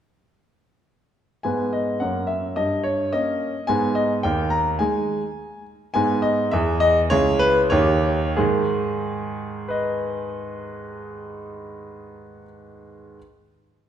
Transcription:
1.43 G#2 G#3 B3 B4 G#5
1.73 D#5
2.00 F#2 A#3 C#4 A#4 F#5
2.27 E5
2.56 G2 D#5
2.84 C#5
3.13 A#3 C#4 A#4 D#5
3.67 G#2 B3 D#4 G#4 G#5
3.95 D#5
4.23 D#2 A#3 D#4 A#4 G5
4.50 A#5
4.79 G#3 D#4 G#4 G#5
5.94 G#2 B3 D#4 G#4 G#5
6.22 D#5
6.51 E2 B3 E4 G#4 E5
6.80 D#5
7.10 C#2 C#4 E4 G#4 C#5
7.39 B4
7.70 D#2 A#3 D#4 G4 C#5
8.37 G#2 D#3 G#4
9.68 B4 D#5

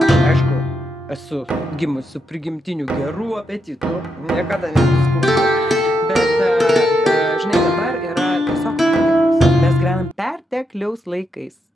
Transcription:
Already playing: D4 E4
0.01 G4
0.09 F4, darbuka dum, frame drum
0.56 darbuka ka
1.49 darbuka tek, frame drum
1.96 darbuka ka
2.42 darbuka ka
2.88 darbuka tek, frame drum
3.11 darbuka ka
3.82 darbuka tek, frame drum
4.05 darbuka ka
4.29 darbuka tek, frame drum
4.52 darbuka ka
4.75 F4, darbuka dum, frame drum
5.22 G4, darbuka ka
5.28 A4
5.37 G4
5.71 A4
6.15 A#4, darbuka tek, frame drum
6.60 A4, darbuka ka
6.69 A#4
6.76 A4
7.06 G4
7.53 F4, darbuka tek, frame drum
7.78 darbuka ka
8.01 darbuka ka
8.17 D4
8.47 darbuka tek, frame drum
8.79 E4
8.93 darbuka tek, frame drum
9.41 F4, darbuka dum, frame drum
9.88 darbuka ka

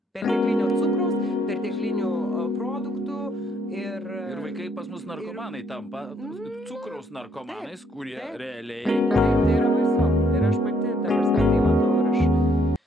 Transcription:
0.22 G#3 B3 C#4
0.28 F#4 A#4
8.85 G#3 B3 C#4 F#4 A#4
9.11 G#3 B3 C#4
9.15 G#1 F#4 A#4
9.43 D#2
9.99 D#2
10.41 G#2
11.08 G#3 B3 C#4 F#4 G#4
11.34 G#1 G#3 B3 C#4
11.39 F#4 A#4
11.64 D#2
12.20 D#2

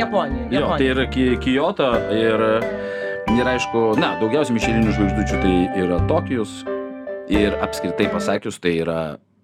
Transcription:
Already playing: A#3 D4 F4 G4 A#4 D5 G5
0.30 D2 D4 F4 A#4
0.52 G#3 F5
0.58 D2
0.99 D4 F4 A#4
1.25 D4 F4 G4 A#4
1.92 G1 G3 D4 G4 B4 D5 E5
2.34 D4 G4 D5
2.61 G3 D4 G4 B4 D5
3.01 D4 G4 D5
3.27 D2 D4 G4 B4 D5 G5 B5
3.93 D4 G4 B4 D5
3.98 D5 A5
4.36 D4 G4 D5
4.61 C2 C4 G4 C5 D5 G5
4.82 A3 F#5
4.86 D5
5.02 C4 G4 D5
5.29 C4 G4 C5 D5
5.34 D5 G5
5.72 C4 G4 D5
5.98 G2 C4 G4 C5 D5
6.66 C4 G4 C5 D5
7.07 C4 G4 D5
7.33 D2 G3 D4 G4 A4 D5
7.37 E5
7.75 D4 A4 D5
8.02 G3 D4 G4 A4 D5

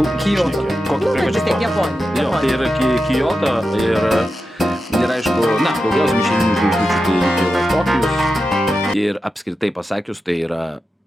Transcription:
Already playing: C2
0.04 D#3 D#4 D#5, low bongo, high conga, short guiro, maracas
0.20 D#3 D#4 D#5, high bongo, high conga, high timbale, long guiro, maracas
0.36 high bongo, high conga, high timbale, claves, maracas
0.53 G3 G4 A#4, high bongo, high conga, short guiro, maracas
0.69 G2 D#3 D#4 D#5, high bongo, high timbale, short guiro, maracas
0.85 high bongo, high conga, low conga, high timbale, long guiro, claves, maracas
1.02 G3 G4 A#4, high conga, low conga, maracas
1.17 F2, high bongo, low bongo, high conga, high timbale, short guiro, maracas
1.34 D#3 D#4 D#5, high bongo, short guiro, maracas
1.51 G#3 G#4 C5, high bongo, high conga, high timbale, long guiro, claves, maracas
1.67 D#3 D#4 D#5, high bongo, high conga, maracas
1.83 high bongo, high conga, high timbale, short guiro, maracas
1.99 F2 G#3 G#4 C5, high bongo, short guiro, maracas
2.16 high bongo, high conga, high timbale, long guiro, claves, maracas
2.32 D2 D#3 D#4 D#5, high conga, maracas
2.48 C2, high bongo, low bongo, high conga, high timbale, short guiro, claves, maracas
2.64 D#3 D#4 D#5, high bongo, high conga, short guiro, maracas
2.80 D#3 D#4 D#5, high bongo, high timbale, long guiro, maracas
2.97 high bongo, high conga, high timbale, claves, maracas
3.13 G3 G4 A#4, high bongo, high conga, short guiro, maracas
3.30 G2 D#3 D#4 D#5, high bongo, high timbale, short guiro, maracas
3.46 high bongo, high conga, low conga, high timbale, long guiro, claves, maracas
3.62 G3 G4 A#4, high conga, maracas
3.79 F2, high bongo, low bongo, high conga, high timbale, low timbale, short guiro, maracas
3.95 D#3 D#4 D#5, high bongo, high conga, short guiro, maracas
4.11 F2 C4 D#4 F4, low bongo, high conga, high timbale, long guiro, claves, maracas
4.60 F2 C4 D#4 F4, low bongo, high conga, high timbale, long guiro, claves, maracas
4.92 F2 C4 D#4 F4, low bongo, high conga, high timbale, long guiro, claves, maracas
5.26 F2 C4 D#4 F4, low bongo, high conga, high timbale, long guiro, claves, maracas
5.42 D#3 D#4 G4 D#5, cowbell, high conga, low agogo, long guiro, maracas
5.58 D#3, high conga, low agogo, claves, maracas
5.75 A#3 G4 A#4 C5 A#5, cowbell, high conga, low agogo, short guiro, maracas
5.91 G2 G3 G4 G5, cowbell, short guiro, maracas
6.07 A#4 D5, cowbell, high conga, low conga, low agogo, long guiro, claves, maracas
6.24 D#3 A#3 G#4 A#4 C5 A#5, high conga, maracas
6.39 F2, cowbell, high conga, low timbale, low agogo, short guiro, maracas
6.56 D#3 G#3 G4 G#4 A#4 G#5, cowbell, low agogo, short guiro, maracas
6.71 F3 F4 G#4 F5, cowbell, low agogo, long guiro, claves, maracas
6.89 F3 G#3 D4 F4 G#4 G#5, high conga, maracas
7.04 cowbell, high conga, low agogo, short guiro, maracas
7.21 F2 D#3 C4 C5 C6, high conga, short guiro, maracas
7.37 cowbell, high conga, low agogo, long guiro, claves, maracas
7.53 F3 F4 F5 F6, high conga, maracas
7.69 C2, cowbell, high conga, low agogo, short guiro, claves, maracas
7.86 F3 A#3 A#4 A#5, cowbell, high conga, low agogo, short guiro, maracas
8.02 D#3 D#4 G4 D#5, cowbell, high conga, low agogo, long guiro, maracas
8.19 D#3, high conga, low agogo, claves, maracas
8.35 A#3 G4 A#4 C5 A#5, cowbell, high conga, low agogo, short guiro, maracas
8.51 G2 G3 G4 G5, cowbell, high conga, short guiro, maracas
8.67 A#4 D5, cowbell, high conga, low conga, low agogo, long guiro, claves, maracas
8.83 D#3 A#3 G#4 A#4 C5 A#5, high conga, maracas

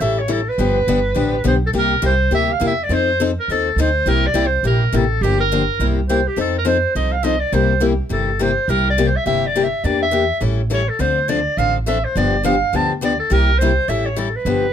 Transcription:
0.00 A1 E3 G3 C#4 E4 A4 E5
0.19 C#5
0.28 E3 G3 C#4 E4 A4
0.49 B4
0.58 G1 D3 F3 B3 D4 G4
0.87 G1 D3 F3 B3 D4 G4
1.15 A1 D3 F3 B3 D4 G4
1.44 B1 D3 F3 B3 D4 G4
1.48 C5
1.67 A4
1.73 C2 C3 G3 A#3 E4 G4
1.78 A#4
2.02 C2 C3 G3 A#3 E4 G4 C5
2.31 D2 C3 G3 A#3 E4 G4 E5
2.52 F5
2.60 E2 C3 G3 A#3 E4 G4
2.67 E5
2.83 D5
2.89 F2 F3 C4 D#4 A4
2.94 C5
3.20 F3 C4 D#4 A4
3.40 A#4
3.48 D#2 F3 C4 D#4 A4
3.76 D2 F3 C4 D#4 A4
3.81 C5
4.06 C2 C3 G3 A#3 E4 G4 A#4
4.27 D5
4.34 C2 C3 G3 A#3 E4 G4
4.46 C5
4.63 A#1 C3 G3 A#3 E4 G4 A#4
4.93 A1 C3 G3 A#3 E4 G4 A4
5.21 G1 D3 F3 A#3 D4 G4
5.40 A#4
5.52 D3 F3 A#3 D4 G4
5.79 C2 C3 G3 A#3 E4 G4
6.09 C3 G3 A#3 E4 G4 C5
6.28 G4
6.36 F2 F3 C4 D#4 A4
6.41 A4
6.58 A#4
6.65 F3 C4 D#4 A4 C5
6.95 C2 F3 C4 D#4 A4 D#5
7.12 F5
7.23 F3 C4 D#4 A4 D#5
7.39 D5
7.52 C2 C3 G3 A#3 E4 G4 C5
7.80 C3 G3 A#3 E4 G4
8.09 G1 C3 G3 A#3 E4 G4 A4
8.39 C3 G3 A#3 E4 G4 C5
8.68 C2 C3 G3 A#3 E4 G4 A#4
8.90 D5
8.98 C3 G3 A#3 E4 G4
9.07 C5
9.16 E5
9.26 G1 C3 G3 A#3 E4 G4 E5
9.47 D5
9.56 C3 G3 A#3 E4 G4
9.64 E5
9.84 E2 E3 A#3 D4 G4 D5
10.02 E5
10.11 E3 A#3 D4 G4
10.41 A1 E3 G3 C#4 E4 A4
10.70 E3 G3 C#4 E4 A4
10.74 C#5
10.89 A4
10.99 D2 D3 F3 C4 D4 A4 C5
11.28 D3 F3 C4 D4 A4 D5
11.57 A1 D3 F3 C4 D4 A4 F5
11.86 D3 F3 C4 D4 A4 E5
12.04 C5
12.16 G1 D3 F3 B3 D4 G4 D5
12.43 D3 F3 B3 D4 G4 F5
12.73 D2 D3 F3 B3 D4 G4 A5
13.01 D3 F3 B3 D4 G4 D5
13.19 A4
13.30 C2 C3 G3 A#3 E4 G4 A#4
13.58 C3 G3 A#3 G4 C5
13.62 E4
13.88 A1 E3 G3 C#4 E4 A4 E5
14.06 C#5
14.16 E3 G3 C#4 E4 A4
14.36 B4
14.45 G1 D3 F3 B3 D4 G4

